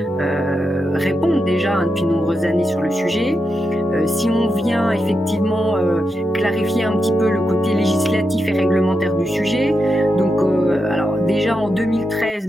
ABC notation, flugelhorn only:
X:1
M:4/4
L:1/8
Q:1/4=79
K:F#dor
V:1 name="Flugelhorn"
A z c4 d2 | c c3 B A c2 | c6 c2 | G4 G2 G2 |]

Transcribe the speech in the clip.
euh, répondent déjà hein, depuis de nombreuses années sur le sujet. Euh, si on vient effectivement euh, clarifier un petit peu le côté législatif et réglementaire du sujet, donc euh, alors déjà en 2013,